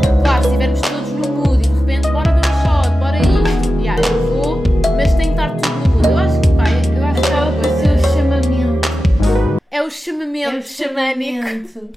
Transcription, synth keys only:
0, 0, Header, 1, 2, 480
1, 0, Start_track
1, 0, Tempo, 800000
1, 19, Time_signature, 4, 2, 24, 8
1, 5752, End_track
2, 0, Start_track
2, 0, Title_t, "Synth keys"
2, 0, Program_c, 0, 88
2, 0, Control_c, 0, 64, 127
2, 0, Note_on_c, 0, 49, 70
2, 0, Note_on_c, 0, 56, 62
2, 0, Note_on_c, 0, 63, 63
2, 0, Note_on_c, 0, 64, 64
2, 0, Note_on_c, 0, 71, 75
2, 1226, Note_on_c, 0, 75, 72
2, 1343, Note_off_c, 0, 75, 0
2, 1355, Note_on_c, 0, 76, 72
2, 1455, Note_off_c, 0, 76, 0
2, 1466, Note_on_c, 0, 80, 77
2, 1664, Note_off_c, 0, 49, 0
2, 1671, Note_off_c, 0, 56, 0
2, 1678, Note_off_c, 0, 63, 0
2, 1685, Note_off_c, 0, 64, 0
2, 1692, Note_off_c, 0, 71, 0
2, 1918, Note_off_c, 0, 80, 0
2, 1918, Note_on_c, 0, 52, 78
2, 1932, Note_on_c, 0, 59, 75
2, 1945, Note_on_c, 0, 51, 72
2, 1947, Control_c, 0, 64, 0
2, 1959, Note_on_c, 0, 66, 70
2, 1973, Note_on_c, 0, 67, 71
2, 1999, Note_off_c, 0, 67, 0
2, 2012, Note_on_c, 0, 68, 83
2, 2053, Control_c, 0, 64, 127
2, 3585, Note_off_c, 0, 52, 0
2, 3592, Note_off_c, 0, 51, 0
2, 3592, Note_off_c, 0, 59, 0
2, 3599, Note_on_c, 0, 51, 66
2, 3605, Note_off_c, 0, 66, 0
2, 3613, Note_on_c, 0, 58, 65
2, 3627, Note_on_c, 0, 61, 61
2, 3628, Control_c, 0, 64, 0
2, 3632, Note_off_c, 0, 68, 0
2, 3641, Note_on_c, 0, 53, 61
2, 3655, Note_on_c, 0, 67, 71
2, 3716, Control_c, 0, 64, 127
2, 5505, Note_off_c, 0, 51, 0
2, 5512, Note_off_c, 0, 58, 0
2, 5518, Note_on_c, 0, 44, 82
2, 5519, Note_off_c, 0, 61, 0
2, 5526, Note_off_c, 0, 53, 0
2, 5532, Note_on_c, 0, 56, 76
2, 5533, Note_off_c, 0, 67, 0
2, 5545, Note_on_c, 0, 63, 77
2, 5548, Control_c, 0, 64, 0
2, 5560, Note_on_c, 0, 66, 74
2, 5574, Note_on_c, 0, 70, 69
2, 5599, Note_off_c, 0, 70, 0
2, 5612, Note_on_c, 0, 71, 90
2, 5660, Control_c, 0, 64, 127
2, 5752, Note_off_c, 0, 44, 0
2, 5752, Note_off_c, 0, 56, 0
2, 5752, Note_off_c, 0, 63, 0
2, 5752, Note_off_c, 0, 66, 0
2, 5752, Note_off_c, 0, 71, 0
2, 5752, End_track
0, 0, End_of_file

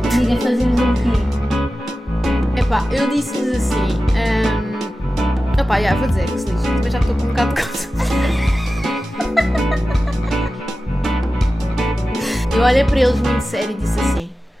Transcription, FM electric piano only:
0, 0, Header, 1, 2, 480
1, 0, Start_track
1, 0, Key_signature, 3, "major"
1, 0, Tempo, 733855
1, 266, Time_signature, 4, 2, 24, 8
1, 9287, End_track
2, 0, Start_track
2, 0, Title_t, "FM electric piano"
2, 0, Program_c, 0, 5
2, 0, Control_c, 0, 64, 127
2, 0, Note_on_c, 0, 57, 72
2, 0, Note_on_c, 0, 66, 52
2, 0, Note_on_c, 0, 68, 51
2, 0, Note_on_c, 0, 74, 66
2, 0, Note_on_c, 0, 76, 56
2, 27, Note_on_c, 0, 73, 69
2, 31, Note_on_c, 0, 64, 57
2, 143, Note_off_c, 0, 73, 0
2, 145, Note_off_c, 0, 64, 0
2, 147, Note_on_c, 0, 71, 59
2, 153, Note_on_c, 0, 62, 49
2, 230, Note_off_c, 0, 57, 0
2, 245, Note_on_c, 0, 57, 79
2, 257, Note_on_c, 0, 61, 71
2, 272, Note_off_c, 0, 68, 0
2, 272, Note_on_c, 0, 68, 73
2, 274, Control_c, 0, 64, 0
2, 275, Note_off_c, 0, 71, 0
2, 275, Note_off_c, 0, 74, 0
2, 276, Note_off_c, 0, 76, 0
2, 277, Note_off_c, 0, 66, 0
2, 283, Note_on_c, 0, 71, 81
2, 379, Note_off_c, 0, 62, 0
2, 408, Control_c, 0, 64, 127
2, 1432, Note_off_c, 0, 57, 0
2, 1438, Note_off_c, 0, 61, 0
2, 1445, Note_off_c, 0, 68, 0
2, 1451, Note_off_c, 0, 71, 0
2, 1463, Note_on_c, 0, 57, 55
2, 1470, Note_on_c, 0, 60, 44
2, 1476, Note_on_c, 0, 68, 47
2, 1482, Note_on_c, 0, 71, 62
2, 1510, Note_on_c, 0, 61, 54
2, 1511, Note_off_c, 0, 60, 0
2, 2159, Note_off_c, 0, 57, 0
2, 2167, Note_on_c, 0, 57, 69
2, 2178, Note_on_c, 0, 62, 66
2, 2191, Note_off_c, 0, 68, 0
2, 2193, Note_on_c, 0, 66, 67
2, 2194, Note_off_c, 0, 71, 0
2, 2195, Control_c, 0, 64, 0
2, 2205, Note_on_c, 0, 71, 82
2, 2208, Note_off_c, 0, 61, 0
2, 2300, Control_c, 0, 64, 127
2, 3389, Note_on_c, 0, 76, 67
2, 3502, Note_off_c, 0, 76, 0
2, 3513, Note_on_c, 0, 78, 66
2, 3620, Note_off_c, 0, 78, 0
2, 3627, Note_on_c, 0, 81, 62
2, 3850, Note_off_c, 0, 81, 0
2, 3868, Note_on_c, 0, 83, 64
2, 4070, Note_off_c, 0, 57, 0
2, 4076, Note_off_c, 0, 62, 0
2, 4084, Note_off_c, 0, 66, 0
2, 4086, Note_on_c, 0, 57, 71
2, 4089, Note_off_c, 0, 71, 0
2, 4091, Note_off_c, 0, 83, 0
2, 4099, Note_on_c, 0, 59, 49
2, 4112, Note_on_c, 0, 68, 65
2, 4115, Control_c, 0, 64, 0
2, 4125, Note_on_c, 0, 71, 82
2, 4141, Note_on_c, 0, 61, 60
2, 4146, Note_off_c, 0, 59, 0
2, 4223, Control_c, 0, 64, 127
2, 5990, Note_off_c, 0, 57, 0
2, 6003, Note_off_c, 0, 68, 0
2, 6004, Note_on_c, 0, 57, 72
2, 6009, Note_off_c, 0, 71, 0
2, 6016, Note_on_c, 0, 62, 67
2, 6017, Note_off_c, 0, 61, 0
2, 6031, Note_on_c, 0, 66, 61
2, 6035, Control_c, 0, 64, 0
2, 6044, Note_on_c, 0, 71, 80
2, 6129, Control_c, 0, 64, 127
2, 7442, Note_off_c, 0, 66, 0
2, 7449, Note_off_c, 0, 71, 0
2, 7589, Note_on_c, 0, 81, 59
2, 7592, Note_on_c, 0, 73, 52
2, 7700, Note_off_c, 0, 81, 0
2, 7702, Note_off_c, 0, 73, 0
2, 7708, Note_on_c, 0, 78, 69
2, 7712, Note_on_c, 0, 69, 59
2, 7823, Note_off_c, 0, 78, 0
2, 7825, Note_off_c, 0, 69, 0
2, 7830, Note_on_c, 0, 74, 66
2, 7833, Note_on_c, 0, 66, 50
2, 7908, Note_off_c, 0, 57, 0
2, 7915, Note_off_c, 0, 62, 0
2, 7927, Note_on_c, 0, 57, 77
2, 7940, Note_on_c, 0, 59, 52
2, 7954, Note_on_c, 0, 68, 64
2, 7955, Control_c, 0, 64, 0
2, 7967, Note_on_c, 0, 71, 82
2, 7985, Note_on_c, 0, 61, 67
2, 7986, Note_off_c, 0, 59, 0
2, 8057, Note_off_c, 0, 74, 0
2, 8059, Note_off_c, 0, 66, 0
2, 8072, Control_c, 0, 64, 127
2, 9287, Note_off_c, 0, 57, 0
2, 9287, Note_off_c, 0, 61, 0
2, 9287, Note_off_c, 0, 68, 0
2, 9287, Note_off_c, 0, 71, 0
2, 9287, End_track
0, 0, End_of_file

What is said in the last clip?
Amiga, fazemos um pi. Epá, eu disse-lhes assim. Um... Epá, já, vou dizer que se lixe. Também já estou com um bocado de coisa. Eu olhei para eles muito sério e disse assim: